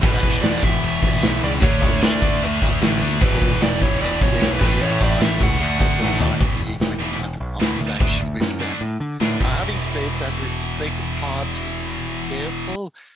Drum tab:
CC |x-x-x-x-x-x-x-x-|x-x-x-x-x-x-x-x-|x-x-x-x-x-x-x-x-|x-x-x-x-x-x-----|
HH |----------------|----------------|----------------|----------------|
SD |----o-------o---|----o-------o---|----o-------o---|----o-------o---|
FT |----------------|----------------|----------------|--------------o-|
BD |o-o---o---o-----|o-o---o---o-----|o-o---o---o---o-|--o---o---o-----|

CC |----------------|--------------x-|----------------|----------------|
HH |o---o---o---o---|o---o---o---o---|----------------|----------------|
SD |--o-o--o----o---|----o-------o---|----------------|----------------|
FT |----------------|----------------|----------------|----------------|
BD |o---------------|o-------------o-|----------------|----------------|